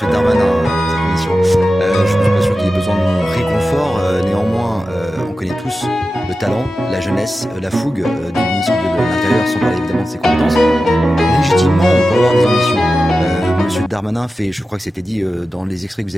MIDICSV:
0, 0, Header, 1, 5, 480
1, 0, Start_track
1, 0, Key_signature, 5, "major"
1, 0, Tempo, 633580
1, 26, Time_signature, 2, 2, 24, 8
1, 2425, Tempo, 651466
1, 4825, Tempo, 633580
1, 10435, End_track
2, 0, Start_track
2, 0, Title_t, "Violin"
2, 0, Program_c, 0, 40
2, 259, Note_on_c, 0, 82, 102
2, 319, Note_off_c, 0, 82, 0
2, 496, Note_on_c, 0, 87, 112
2, 737, Note_on_c, 0, 85, 95
2, 748, Note_off_c, 0, 87, 0
2, 978, Note_off_c, 0, 85, 0
2, 1227, Note_on_c, 0, 82, 95
2, 1287, Note_off_c, 0, 82, 0
2, 1466, Note_on_c, 0, 87, 108
2, 1526, Note_off_c, 0, 87, 0
2, 1705, Note_on_c, 0, 85, 85
2, 1766, Note_off_c, 0, 85, 0
2, 2187, Note_on_c, 0, 82, 83
2, 2298, Note_off_c, 0, 82, 0
2, 2319, Note_on_c, 0, 83, 74
2, 2422, Note_off_c, 0, 83, 0
2, 2427, Note_on_c, 0, 85, 88
2, 2548, Note_on_c, 0, 83, 72
2, 2559, Note_off_c, 0, 85, 0
2, 2669, Note_on_c, 0, 80, 77
2, 2680, Note_off_c, 0, 83, 0
2, 2903, Note_on_c, 0, 78, 68
2, 2914, Note_off_c, 0, 80, 0
2, 3391, Note_off_c, 0, 78, 0
2, 4115, Note_on_c, 0, 75, 83
2, 4162, Note_off_c, 0, 75, 0
2, 4234, Note_on_c, 0, 78, 78
2, 4349, Note_on_c, 0, 80, 88
2, 4360, Note_off_c, 0, 78, 0
2, 4588, Note_on_c, 0, 78, 80
2, 4599, Note_off_c, 0, 80, 0
2, 4826, Note_off_c, 0, 78, 0
2, 4830, Note_on_c, 0, 76, 82
2, 5535, Note_off_c, 0, 76, 0
2, 6024, Note_on_c, 0, 73, 89
2, 6084, Note_off_c, 0, 73, 0
2, 6251, Note_on_c, 0, 78, 122
2, 6492, Note_on_c, 0, 76, 100
2, 6504, Note_off_c, 0, 78, 0
2, 6731, Note_off_c, 0, 76, 0
2, 6736, Note_on_c, 0, 75, 117
2, 7439, Note_off_c, 0, 75, 0
2, 7688, Note_on_c, 0, 78, 127
2, 7749, Note_off_c, 0, 78, 0
2, 7928, Note_on_c, 0, 83, 127
2, 7989, Note_off_c, 0, 83, 0
2, 8163, Note_on_c, 0, 82, 121
2, 8224, Note_off_c, 0, 82, 0
2, 8396, Note_on_c, 0, 80, 121
2, 8637, Note_off_c, 0, 80, 0
2, 8640, Note_on_c, 0, 82, 113
2, 8701, Note_off_c, 0, 82, 0
2, 8883, Note_on_c, 0, 85, 116
2, 9122, Note_off_c, 0, 85, 0
2, 9126, Note_on_c, 0, 83, 112
2, 9361, Note_off_c, 0, 83, 0
2, 9366, Note_on_c, 0, 87, 126
2, 9604, Note_off_c, 0, 87, 0
2, 9613, Note_on_c, 0, 80, 121
2, 9861, Note_on_c, 0, 78, 102
2, 9872, Note_off_c, 0, 80, 0
2, 10101, Note_off_c, 0, 78, 0
2, 10108, Note_on_c, 0, 76, 100
2, 10155, Note_off_c, 0, 76, 0
2, 10228, Note_on_c, 0, 75, 80
2, 10276, Note_off_c, 0, 75, 0
2, 10350, Note_on_c, 0, 73, 88
2, 10410, Note_off_c, 0, 73, 0
2, 10435, End_track
3, 0, Start_track
3, 0, Title_t, "Violin"
3, 0, Program_c, 1, 40
3, 27, Note_on_c, 1, 71, 82
3, 472, Note_off_c, 1, 71, 0
3, 501, Note_on_c, 1, 68, 71
3, 981, Note_on_c, 1, 70, 73
3, 993, Note_off_c, 1, 68, 0
3, 1460, Note_on_c, 1, 71, 69
3, 1471, Note_off_c, 1, 70, 0
3, 1942, Note_off_c, 1, 71, 0
3, 1947, Note_on_c, 1, 75, 70
3, 2186, Note_on_c, 1, 73, 63
3, 2197, Note_off_c, 1, 75, 0
3, 2433, Note_on_c, 1, 71, 63
3, 2445, Note_off_c, 1, 73, 0
3, 2907, Note_off_c, 1, 71, 0
3, 2911, Note_on_c, 1, 71, 54
3, 3386, Note_off_c, 1, 71, 0
3, 3402, Note_on_c, 1, 68, 53
3, 3461, Note_off_c, 1, 68, 0
3, 3646, Note_on_c, 1, 70, 49
3, 3876, Note_off_c, 1, 70, 0
3, 4119, Note_on_c, 1, 63, 68
3, 4227, Note_off_c, 1, 63, 0
3, 4242, Note_on_c, 1, 66, 71
3, 4288, Note_off_c, 1, 66, 0
3, 4357, Note_on_c, 1, 68, 77
3, 4585, Note_off_c, 1, 68, 0
3, 4590, Note_on_c, 1, 66, 61
3, 4829, Note_on_c, 1, 64, 73
3, 4840, Note_off_c, 1, 66, 0
3, 5549, Note_off_c, 1, 64, 0
3, 6030, Note_on_c, 1, 61, 87
3, 6091, Note_off_c, 1, 61, 0
3, 6269, Note_on_c, 1, 66, 88
3, 6329, Note_off_c, 1, 66, 0
3, 6500, Note_on_c, 1, 64, 82
3, 6734, Note_off_c, 1, 64, 0
3, 6738, Note_on_c, 1, 63, 98
3, 7440, Note_off_c, 1, 63, 0
3, 7687, Note_on_c, 1, 66, 118
3, 7747, Note_off_c, 1, 66, 0
3, 7924, Note_on_c, 1, 71, 117
3, 8152, Note_off_c, 1, 71, 0
3, 8157, Note_on_c, 1, 70, 91
3, 8217, Note_off_c, 1, 70, 0
3, 8400, Note_on_c, 1, 68, 109
3, 8461, Note_off_c, 1, 68, 0
3, 8647, Note_on_c, 1, 70, 112
3, 8707, Note_off_c, 1, 70, 0
3, 8887, Note_on_c, 1, 73, 110
3, 9128, Note_on_c, 1, 71, 97
3, 9139, Note_off_c, 1, 73, 0
3, 9364, Note_on_c, 1, 75, 110
3, 9375, Note_off_c, 1, 71, 0
3, 9600, Note_off_c, 1, 75, 0
3, 9605, Note_on_c, 1, 68, 100
3, 9665, Note_off_c, 1, 68, 0
3, 9849, Note_on_c, 1, 66, 95
3, 9909, Note_off_c, 1, 66, 0
3, 10097, Note_on_c, 1, 64, 78
3, 10146, Note_off_c, 1, 64, 0
3, 10219, Note_on_c, 1, 63, 74
3, 10269, Note_off_c, 1, 63, 0
3, 10335, Note_on_c, 1, 61, 73
3, 10435, Note_off_c, 1, 61, 0
3, 10435, End_track
4, 0, Start_track
4, 0, Title_t, "Viola"
4, 0, Program_c, 2, 41
4, 19, Note_on_c, 2, 71, 75
4, 258, Note_on_c, 2, 73, 85
4, 269, Note_off_c, 2, 71, 0
4, 496, Note_on_c, 2, 71, 89
4, 508, Note_off_c, 2, 73, 0
4, 975, Note_off_c, 2, 71, 0
4, 979, Note_on_c, 2, 70, 74
4, 1216, Note_on_c, 2, 73, 90
4, 1227, Note_off_c, 2, 70, 0
4, 1946, Note_on_c, 2, 75, 69
4, 1958, Note_off_c, 2, 73, 0
4, 2433, Note_on_c, 2, 76, 76
4, 2444, Note_off_c, 2, 75, 0
4, 2914, Note_on_c, 2, 73, 58
4, 2925, Note_off_c, 2, 76, 0
4, 3638, Note_off_c, 2, 73, 0
4, 3881, Note_on_c, 2, 63, 57
4, 3940, Note_off_c, 2, 63, 0
4, 4121, Note_on_c, 2, 63, 58
4, 4180, Note_off_c, 2, 63, 0
4, 4357, Note_on_c, 2, 63, 57
4, 4416, Note_off_c, 2, 63, 0
4, 4595, Note_on_c, 2, 63, 47
4, 4654, Note_off_c, 2, 63, 0
4, 4832, Note_on_c, 2, 61, 56
4, 4893, Note_off_c, 2, 61, 0
4, 5066, Note_on_c, 2, 61, 59
4, 5127, Note_off_c, 2, 61, 0
4, 5307, Note_on_c, 2, 61, 66
4, 5368, Note_off_c, 2, 61, 0
4, 5544, Note_on_c, 2, 61, 47
4, 5605, Note_off_c, 2, 61, 0
4, 5787, Note_on_c, 2, 61, 66
4, 5847, Note_off_c, 2, 61, 0
4, 6025, Note_on_c, 2, 61, 70
4, 6086, Note_off_c, 2, 61, 0
4, 6260, Note_on_c, 2, 61, 75
4, 6320, Note_off_c, 2, 61, 0
4, 6500, Note_on_c, 2, 61, 62
4, 6561, Note_off_c, 2, 61, 0
4, 6733, Note_on_c, 2, 59, 83
4, 6794, Note_off_c, 2, 59, 0
4, 6976, Note_on_c, 2, 59, 80
4, 7036, Note_off_c, 2, 59, 0
4, 7216, Note_on_c, 2, 59, 94
4, 7277, Note_off_c, 2, 59, 0
4, 7455, Note_on_c, 2, 59, 59
4, 7516, Note_off_c, 2, 59, 0
4, 7694, Note_on_c, 2, 63, 85
4, 7811, Note_on_c, 2, 59, 75
4, 7822, Note_off_c, 2, 63, 0
4, 7930, Note_on_c, 2, 63, 80
4, 7941, Note_off_c, 2, 59, 0
4, 8049, Note_on_c, 2, 59, 72
4, 8060, Note_off_c, 2, 63, 0
4, 8168, Note_off_c, 2, 59, 0
4, 8173, Note_on_c, 2, 64, 84
4, 8290, Note_on_c, 2, 61, 70
4, 8301, Note_off_c, 2, 64, 0
4, 8410, Note_on_c, 2, 64, 71
4, 8422, Note_off_c, 2, 61, 0
4, 8531, Note_on_c, 2, 61, 78
4, 8542, Note_off_c, 2, 64, 0
4, 8646, Note_off_c, 2, 61, 0
4, 8651, Note_on_c, 2, 66, 80
4, 8768, Note_on_c, 2, 64, 72
4, 8779, Note_off_c, 2, 66, 0
4, 8891, Note_on_c, 2, 66, 76
4, 8903, Note_off_c, 2, 64, 0
4, 9008, Note_on_c, 2, 64, 75
4, 9019, Note_off_c, 2, 66, 0
4, 9124, Note_off_c, 2, 64, 0
4, 9129, Note_on_c, 2, 66, 74
4, 9248, Note_on_c, 2, 63, 66
4, 9259, Note_off_c, 2, 66, 0
4, 9363, Note_on_c, 2, 66, 58
4, 9374, Note_off_c, 2, 63, 0
4, 9487, Note_on_c, 2, 63, 68
4, 9498, Note_off_c, 2, 66, 0
4, 9597, Note_off_c, 2, 63, 0
4, 9602, Note_on_c, 2, 64, 69
4, 9730, Note_on_c, 2, 61, 62
4, 9741, Note_off_c, 2, 64, 0
4, 9852, Note_on_c, 2, 64, 64
4, 9864, Note_off_c, 2, 61, 0
4, 9972, Note_on_c, 2, 61, 56
4, 9984, Note_off_c, 2, 64, 0
4, 10089, Note_off_c, 2, 61, 0
4, 10094, Note_on_c, 2, 66, 71
4, 10218, Note_on_c, 2, 64, 57
4, 10229, Note_off_c, 2, 66, 0
4, 10346, Note_on_c, 2, 66, 48
4, 10357, Note_off_c, 2, 64, 0
4, 10435, Note_off_c, 2, 66, 0
4, 10435, End_track
5, 0, Start_track
5, 0, Title_t, "Cello"
5, 0, Program_c, 3, 42
5, 22, Note_on_c, 3, 39, 90
5, 500, Note_on_c, 3, 40, 86
5, 512, Note_off_c, 3, 39, 0
5, 976, Note_off_c, 3, 40, 0
5, 981, Note_on_c, 3, 42, 84
5, 1453, Note_off_c, 3, 42, 0
5, 1463, Note_on_c, 3, 44, 86
5, 1934, Note_off_c, 3, 44, 0
5, 1942, Note_on_c, 3, 42, 75
5, 2426, Note_on_c, 3, 40, 66
5, 2437, Note_off_c, 3, 42, 0
5, 2906, Note_off_c, 3, 40, 0
5, 2910, Note_on_c, 3, 42, 63
5, 3710, Note_off_c, 3, 42, 0
5, 3877, Note_on_c, 3, 47, 65
5, 3936, Note_off_c, 3, 47, 0
5, 4115, Note_on_c, 3, 47, 61
5, 4174, Note_off_c, 3, 47, 0
5, 4356, Note_on_c, 3, 47, 67
5, 4415, Note_off_c, 3, 47, 0
5, 4593, Note_on_c, 3, 47, 59
5, 4652, Note_off_c, 3, 47, 0
5, 4830, Note_on_c, 3, 47, 74
5, 4891, Note_off_c, 3, 47, 0
5, 5072, Note_on_c, 3, 47, 66
5, 5132, Note_off_c, 3, 47, 0
5, 5312, Note_on_c, 3, 47, 68
5, 5372, Note_off_c, 3, 47, 0
5, 5546, Note_on_c, 3, 47, 63
5, 5607, Note_off_c, 3, 47, 0
5, 5784, Note_on_c, 3, 46, 90
5, 5844, Note_off_c, 3, 46, 0
5, 6027, Note_on_c, 3, 46, 73
5, 6088, Note_off_c, 3, 46, 0
5, 6265, Note_on_c, 3, 46, 92
5, 6326, Note_off_c, 3, 46, 0
5, 6504, Note_on_c, 3, 46, 72
5, 6564, Note_off_c, 3, 46, 0
5, 6736, Note_on_c, 3, 47, 92
5, 6797, Note_off_c, 3, 47, 0
5, 6978, Note_on_c, 3, 47, 90
5, 7039, Note_off_c, 3, 47, 0
5, 7216, Note_on_c, 3, 47, 89
5, 7277, Note_off_c, 3, 47, 0
5, 7453, Note_on_c, 3, 47, 74
5, 7514, Note_off_c, 3, 47, 0
5, 7688, Note_on_c, 3, 39, 107
5, 8109, Note_off_c, 3, 39, 0
5, 8163, Note_on_c, 3, 40, 96
5, 8588, Note_off_c, 3, 40, 0
5, 8644, Note_on_c, 3, 42, 106
5, 9073, Note_off_c, 3, 42, 0
5, 9129, Note_on_c, 3, 47, 92
5, 9553, Note_off_c, 3, 47, 0
5, 9608, Note_on_c, 3, 40, 92
5, 10038, Note_off_c, 3, 40, 0
5, 10098, Note_on_c, 3, 42, 69
5, 10435, Note_off_c, 3, 42, 0
5, 10435, End_track
0, 0, End_of_file